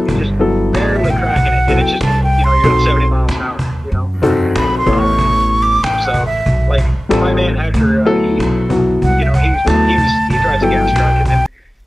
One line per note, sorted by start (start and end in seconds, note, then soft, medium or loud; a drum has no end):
0.00 0.16 F#3 medium
0.00 0.16 B3 medium
0.00 0.16 E4 medium
0.00 0.16 A4 medium
0.08 0.69 G1 loud
0.08 cajon bass loud
0.39 1.30 F#3 medium
0.39 1.30 B3 medium
0.39 1.31 E4 medium
0.39 1.31 A4 medium
0.39 cajon slap soft
0.60 cajon slap soft
0.73 1.33 A1 medium
0.73 0.98 D5 medium
0.73 cajon slap loud
0.93 1.12 E5 medium
0.93 cajon slap soft
1.04 cajon bass medium
1.10 1.20 G5 medium
1.18 1.83 F#5 medium
1.24 cajon slap soft
1.36 1.84 B1 medium
1.36 cajon bass medium
1.55 cajon slap soft
1.67 1.92 F#3 medium
1.67 1.92 B3 medium
1.67 1.92 E4 medium
1.67 1.93 A4 medium
1.67 cajon bass medium
1.81 2.01 G5 medium
1.87 muted upright bass stroke soft
1.87 cajon slap soft
2.01 2.61 C2 medium
2.01 2.21 A5 medium
2.01 cajon slap loud
2.23 2.46 G5 medium
2.31 cajon slap soft
2.44 3.07 C6 loud
2.51 cajon slap soft
2.63 3.24 B1 loud
2.63 3.54 C4 medium
2.63 3.54 D#4 medium
2.63 3.54 F#4 medium
2.63 3.55 A4 medium
2.63 cajon bass loud
2.96 cajon slap soft
3.15 cajon slap soft
3.28 3.88 D#2 medium
3.28 cajon slap loud
3.47 cajon slap soft
3.59 cajon bass loud
3.78 cajon slap soft
3.92 4.52 F#2 medium
3.92 cajon slap soft
4.10 cajon slap soft
4.22 4.86 C4 medium
4.22 4.87 D#4 medium
4.22 4.87 F#4 medium
4.22 4.85 A4 medium
4.22 cajon bass loud
4.42 cajon slap soft
4.55 4.86 A#1 medium
4.55 4.76 B5 medium
4.55 cajon slap loud
4.78 5.00 C6 medium
4.86 5.79 A1 loud
4.86 5.90 B3 medium
4.86 5.90 E4 medium
4.86 5.90 A4 medium
4.86 5.90 C#5 medium
4.86 cajon bass medium
4.98 5.64 C#6 loud
5.05 cajon slap soft
5.19 cajon bass loud
5.51 cajon slap soft
5.62 5.85 D6 medium
5.70 cajon slap soft
5.83 6.44 A1 medium
5.83 6.07 G5 medium
5.83 cajon slap loud
6.02 6.26 F#5 medium
6.02 cajon slap soft
6.14 cajon bass loud
6.26 6.86 E5 medium
6.34 cajon slap soft
6.46 6.95 B1 medium
6.46 cajon bass medium
6.66 cajon slap soft
6.78 cajon bass loud
6.98 muted upright bass stroke soft
6.98 cajon slap soft
7.09 7.71 A1 medium
7.09 7.49 G3 medium
7.09 7.49 C4 medium
7.09 7.50 F4 medium
7.09 7.50 A4 medium
7.09 cajon slap loud
7.41 cajon slap soft
7.61 cajon slap soft
7.74 8.35 D2 loud
7.74 cajon bass loud
7.93 cajon slap soft
8.05 8.68 F#3 loud
8.05 8.68 B3 medium
8.05 8.69 E4 medium
8.05 8.97 A4 loud
8.05 cajon slap soft
8.26 cajon slap soft
8.38 8.99 B1 medium
8.38 cajon slap loud
8.58 cajon slap soft
8.69 9.17 F#3 medium
8.69 9.17 B3 medium
8.69 9.17 E4 medium
8.69 9.17 F#4 medium
8.69 cajon bass medium
8.90 cajon slap soft
9.02 9.50 C2 medium
9.02 9.24 F#5 medium
9.02 cajon bass medium
9.22 9.37 E5 medium
9.22 cajon slap soft
9.34 9.56 F#5 medium
9.34 cajon bass loud
9.53 9.69 G5 medium
9.53 muted upright bass stroke soft
9.53 cajon slap soft
9.65 10.27 D2 loud
9.65 9.89 F#3 medium
9.65 9.89 B3 medium
9.65 9.90 E4 medium
9.65 9.90 A4 medium
9.65 10.31 A5 medium
9.65 cajon slap loud
9.85 cajon slap soft
9.98 cajon bass loud
10.18 cajon slap soft
10.30 10.94 G1 medium
10.30 10.65 A5 loud
10.30 cajon bass loud
10.61 10.85 F#3 medium
10.61 10.85 B3 medium
10.61 10.86 E4 medium
10.61 10.86 A4 medium
10.61 11.26 G5 medium
10.61 cajon slap soft
10.82 cajon slap soft
10.94 11.46 B1 medium
10.94 cajon slap loud
11.25 11.46 G5 medium
11.25 cajon bass loud